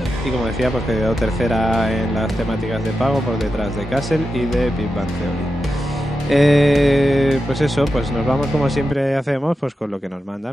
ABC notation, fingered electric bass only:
X:1
M:4/4
L:1/8
Q:1/4=54
K:Dm
V:1 name="Fingered electric bass" clef=bass
D,,,2 F,,,2 A,,,2 B,,,2 | F,,,2 D,,,2 B,,,2 D,,,2 |]